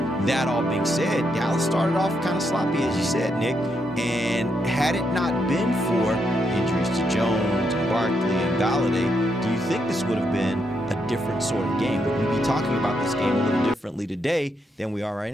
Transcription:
Already playing: E2 B2 E3 G3 A3 B3 D4 E4 F#4 B4
0.55 A4
2.62 B1 F#3
2.80 B3 F#5
3.00 E4
3.53 A4
4.96 B3
5.73 D5
8.00 F#4
9.48 G#1 G#3
9.94 C#4
10.92 F#4
11.04 B4
11.65 D#5
12.05 G#4
13.24 B3

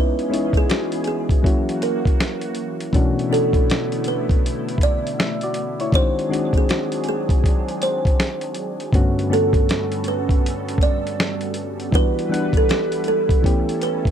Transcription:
Already playing: E3 G#3 B3 C#4 D#4 E4 G#4 B4
0.19 closed hi-hat
0.30 G#3 B3 C#4 D#4 E4
0.34 closed hi-hat
0.53 kick, closed hi-hat
0.57 G#4
0.70 F#4, snare, closed hi-hat
0.92 closed hi-hat
1.04 G#4, closed hi-hat
1.29 kick, closed hi-hat
1.43 F#3 A#3 C#4 E4 F#4, kick, closed hi-hat
1.69 closed hi-hat
1.82 A#4, closed hi-hat
2.05 kick, closed hi-hat
2.20 snare, closed hi-hat
2.41 closed hi-hat
2.55 closed hi-hat
2.80 closed hi-hat
2.92 B2 D3 E3 A3 B3 C#4 D4 E4 F#4, kick, closed hi-hat
3.19 closed hi-hat
3.29 B2 E3 A3 C#4 D4 F#4 A4
3.34 closed hi-hat
3.53 kick, closed hi-hat
3.70 snare, closed hi-hat
3.92 closed hi-hat
4.04 B4, closed hi-hat
4.29 kick, closed hi-hat
4.46 closed hi-hat
4.69 closed hi-hat
4.78 kick, closed hi-hat
4.83 D5
5.07 closed hi-hat
5.19 E5, snare, closed hi-hat
5.41 F#4 D5, closed hi-hat
5.54 closed hi-hat
5.80 E4 C#5, closed hi-hat
5.92 D#3 F#3 G#3 C4 D4 F#4 G#4 C5, kick, closed hi-hat
6.19 closed hi-hat
6.29 D#3 G#3 C4 D4 F#4
6.33 closed hi-hat
6.53 kick, closed hi-hat
6.58 G#4
6.69 F#4, snare, closed hi-hat
6.92 closed hi-hat
7.04 closed hi-hat
7.09 G#4
7.29 kick, closed hi-hat
7.44 kick, closed hi-hat
7.69 closed hi-hat
7.82 C5, closed hi-hat
8.05 kick, closed hi-hat
8.20 snare, closed hi-hat
8.41 closed hi-hat
8.55 closed hi-hat
8.80 closed hi-hat
8.92 G2 D3 G3 A3 B3 C#4 F#4 A4, kick, closed hi-hat
9.19 closed hi-hat
9.29 G2 D3 A3 B3 C#4 F#4
9.33 A4, closed hi-hat
9.53 kick, closed hi-hat
9.69 snare, closed hi-hat
9.92 closed hi-hat
10.04 closed hi-hat
10.08 B4
10.29 kick, closed hi-hat
10.46 closed hi-hat
10.69 closed hi-hat
10.78 kick, closed hi-hat
10.83 D5
11.07 closed hi-hat
11.20 snare, closed hi-hat
11.41 closed hi-hat
11.54 closed hi-hat
11.80 closed hi-hat
11.91 E3 G3 B3 D4 E4 F#4 B4, kick, closed hi-hat
12.19 closed hi-hat
12.29 E3 G3 B3 D4 F#5
12.34 closed hi-hat
12.53 kick, closed hi-hat
12.57 A4
12.69 G4, snare, closed hi-hat
12.92 closed hi-hat
13.04 closed hi-hat
13.08 A4
13.29 kick, closed hi-hat
13.42 E3 A3 B3 C#4 G4 A4, kick
13.46 closed hi-hat
13.69 closed hi-hat
13.81 B4, closed hi-hat
14.05 kick, closed hi-hat

